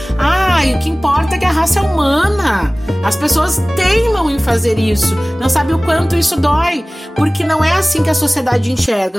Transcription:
0.00 0.43 G3 medium
0.00 0.46 G3 medium
0.00 0.44 B3 medium
0.00 0.45 D4 medium
0.00 0.45 F#4 medium
0.00 0.46 F#4 medium
0.00 0.46 A4 medium
0.00 0.46 B4 medium
0.00 0.19 D5 loud
0.09 0.20 A1 medium
0.20 0.45 B1 loud
0.20 0.59 D5 loud
0.46 0.61 D#2 loud
0.46 2.57 G3 medium
0.46 2.58 A#3 medium
0.46 2.87 A#3 medium
0.46 2.87 D#4 medium
0.46 2.59 D#4 medium
0.46 2.87 G4 medium
0.46 4.99 F5 medium
0.50 2.59 F4 medium
0.50 2.60 A#4 medium
0.62 0.73 A#1 medium
0.62 0.73 D#5 medium
0.74 1.12 D#2 loud
0.74 1.13 G5 loud
1.15 1.40 D2 medium
1.15 1.27 A5 loud
1.28 1.78 G5 loud
1.43 1.67 D2 medium
1.70 1.81 D#2 medium
1.81 2.19 D2 loud
1.81 2.58 D#5 medium
2.23 2.58 D2 loud
2.62 2.86 A1 medium
2.87 3.26 F#2 loud
2.87 5.01 F#3 medium
2.87 4.72 G#3 medium
2.87 4.72 C#4 medium
2.87 4.73 F4 medium
2.87 4.74 F#4 medium
2.87 5.01 G#4 medium
2.87 3.04 A#4 loud
2.87 5.01 A#4 medium
2.92 4.74 A#4 medium
3.03 3.31 C#5 loud
3.30 3.54 C#2 medium
3.30 3.70 A#4 loud
3.57 3.81 F2 loud
3.69 4.72 C#5 loud
3.84 3.95 A#1 medium
3.96 4.33 A#1 loud
4.38 4.48 C#2 loud
4.50 4.73 F2 loud
4.76 4.90 F#2 medium
4.76 5.03 G#3 medium
4.76 5.03 C#4 medium
4.76 5.04 F4 medium
4.76 5.04 F#4 medium
4.76 5.04 G#4 medium
4.91 5.02 C#2 medium
5.01 5.40 F2 loud
5.01 7.15 F3 medium
5.01 7.13 G3 medium
5.01 7.13 C4 medium
5.01 7.14 E4 medium
5.01 7.15 G4 medium
5.01 5.18 A4 loud
5.01 7.15 A4 medium
5.01 7.15 E5 medium
5.05 7.15 F4 medium
5.05 5.12 G#4 medium
5.13 7.18 A4 medium
5.13 5.45 B4 loud
5.44 5.69 E2 medium
5.44 5.80 C5 loud
5.72 5.95 E2 medium
5.83 5.98 A4 medium
5.97 6.09 F2 medium
5.97 6.86 G4 medium
6.10 6.23 E2 loud
6.37 6.50 E2 loud
6.52 6.63 C2 loud
6.65 6.89 A5 medium
6.92 7.16 F5 medium
7.16 7.54 G2 loud
7.16 7.45 G5 loud
7.43 7.71 E5 loud
7.59 7.94 E2 medium
7.70 7.95 D5 medium
7.97 8.45 F#2 loud
7.97 8.74 B4 loud
8.52 8.75 G2 medium
8.78 8.86 E2 loud

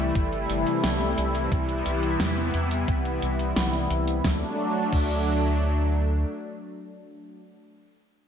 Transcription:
0.00 0.12 C2 medium
0.00 4.20 C3 medium
0.00 4.20 E3 medium
0.00 4.20 G3 medium
0.00 1.49 A3 medium
0.00 4.21 E4 medium
0.15 0.47 G1 loud
0.15 kick loud
0.15 closed hi-hat soft
0.33 closed hi-hat soft
0.49 0.65 G1 loud
0.49 closed hi-hat medium
0.67 closed hi-hat soft
0.84 1.15 C2 medium
0.84 snare loud
0.84 closed hi-hat soft
1.01 closed hi-hat soft
1.18 1.49 C2 medium
1.18 closed hi-hat medium
1.35 closed hi-hat medium
1.52 1.83 C2 loud
1.52 4.22 B3 medium
1.52 kick loud
1.52 closed hi-hat medium
1.69 closed hi-hat soft
1.86 2.17 C2 medium
1.86 closed hi-hat medium
2.03 closed hi-hat medium
2.20 2.51 E2 medium
2.20 snare loud
2.20 closed hi-hat medium
2.37 closed hi-hat soft
2.54 2.85 E2 medium
2.54 closed hi-hat medium
2.71 closed hi-hat medium
2.88 3.19 C2 loud
2.88 kick loud
2.88 closed hi-hat soft
3.05 closed hi-hat soft
3.22 3.53 C2 medium
3.22 closed hi-hat medium
3.39 closed hi-hat soft
3.56 3.87 C2 medium
3.56 snare loud
3.56 closed hi-hat soft
3.73 closed hi-hat soft
3.90 4.21 C2 medium
3.90 closed hi-hat medium
4.08 closed hi-hat medium
4.24 4.43 D2 medium
4.24 7.41 F#3 medium
4.24 7.41 A3 medium
4.24 7.41 D4 medium
4.24 kick loud
4.24 snare medium
4.93 6.25 D2 medium
4.93 kick medium
4.93 crash medium

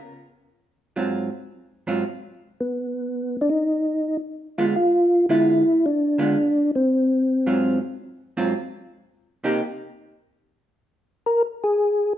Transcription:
0.96 1.29 G#2 soft
0.96 1.29 F#3 medium
0.96 1.29 C4 medium
0.96 1.29 F4 medium
1.87 2.03 G#2 medium
1.87 2.03 F#3 medium
1.87 2.03 C4 medium
1.87 2.03 F4 medium
2.60 3.37 B3 medium
3.41 3.50 D4 medium
3.49 4.17 D#4 medium
4.58 4.74 D3 soft
4.58 4.74 G#3 medium
4.58 4.74 B3 medium
4.58 4.66 F4 medium
4.58 4.74 F4 medium
4.76 5.26 F4 medium
5.29 5.62 D3 soft
5.29 5.62 G#3 medium
5.29 5.62 B3 medium
5.29 5.86 E4 medium
5.29 5.62 F4 medium
5.86 6.71 D4 medium
6.18 6.35 D3 soft
6.18 6.35 G#3 medium
6.18 6.35 B3 medium
6.18 6.36 F4 medium
6.75 7.79 C4 medium
7.46 7.79 G#2 medium
7.46 7.79 F#3 medium
7.46 7.79 C4 medium
7.46 7.79 F4 medium
8.37 8.53 G#2 medium
8.37 8.53 F#3 medium
8.37 8.53 C4 medium
8.37 8.53 F4 medium
9.44 9.60 C3 medium
9.44 9.61 A#3 medium
9.44 9.61 D#4 medium
9.44 9.61 G4 medium
11.26 11.42 A#4 loud
11.64 12.13 G#4 medium

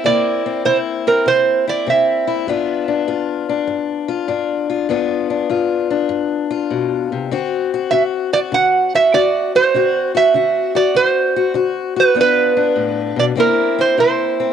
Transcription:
0.04 0.61 C3 medium
0.04 2.45 A#3 medium
0.04 0.45 C4 medium
0.04 0.65 E4 medium
0.04 0.65 D5 medium
0.46 1.06 C4 soft
0.65 1.22 C3 medium
0.65 1.66 E4 medium
0.65 0.76 C5 medium
1.07 1.86 C4 medium
1.07 1.27 A#4 medium
1.26 1.82 C3 medium
1.26 1.65 C5 medium
1.67 2.26 E4 medium
1.67 1.88 D5 medium
1.86 2.43 C3 medium
1.86 2.45 C4 medium
1.86 3.05 E5 medium
2.27 2.47 E4 medium
2.47 3.03 G2 medium
2.47 4.87 B3 medium
2.47 2.88 D4 medium
2.47 3.08 F4 medium
2.88 3.49 D4 medium
3.08 3.64 G2 medium
3.08 4.07 F4 medium
3.49 4.28 D4 medium
3.67 4.24 G2 medium
4.08 4.68 F4 medium
4.28 4.85 G2 medium
4.28 4.90 D4 medium
4.70 4.87 F4 medium
4.89 5.46 G2 medium
4.89 7.29 B3 medium
4.89 5.30 D4 medium
4.89 5.49 F4 medium
5.30 5.90 D4 soft
5.50 6.06 G2 medium
5.50 6.49 F4 medium
5.91 7.32 D4 medium
6.09 6.66 G2 medium
6.51 7.29 F4 medium
6.71 7.11 B2 medium
7.12 7.31 C3 medium
7.31 7.88 D3 medium
7.31 9.71 C4 medium
7.31 7.73 F#4 medium
7.74 7.92 F#4 medium
7.91 8.48 D3 medium
7.91 8.32 F#4 medium
7.91 8.02 E5 medium
8.33 8.93 F#4 medium
8.33 8.39 D5 medium
8.52 9.09 D3 medium
8.52 8.95 F#5 medium
8.94 9.13 F#4 medium
8.94 9.14 E5 medium
9.13 9.70 D3 medium
9.13 9.54 F#4 medium
9.13 9.51 D5 medium
9.55 9.72 F#4 medium
9.55 10.11 C5 medium
9.74 10.30 D3 medium
9.74 12.14 C4 medium
9.74 10.13 F#4 medium
10.15 10.34 F#4 medium
10.15 10.76 E5 medium
10.34 10.91 D3 medium
10.34 10.74 F#4 medium
10.75 11.35 F#4 medium
10.75 10.96 D5 medium
10.95 11.51 D3 medium
10.95 11.99 C5 medium
11.36 11.54 F#4 medium
11.54 12.11 D3 medium
11.54 11.95 F#4 medium
11.96 12.13 F#4 medium
11.96 12.18 B4 medium
12.15 12.72 G2 medium
12.15 13.34 B3 medium
12.15 12.56 D4 medium
12.15 13.35 F4 medium
12.21 13.15 B4 medium
12.57 13.34 D4 medium
12.76 13.16 A2 medium
13.16 13.35 B2 medium
13.16 13.24 D5 medium
13.36 13.93 C3 medium
13.36 14.53 A#3 medium
13.36 13.77 C4 medium
13.36 13.97 E4 medium
13.40 13.80 A#4 medium
13.79 14.39 C4 medium
13.79 13.98 C5 medium
13.98 14.53 C3 medium
13.98 14.53 E4 medium
13.98 14.53 C5 medium
14.40 14.53 C4 medium

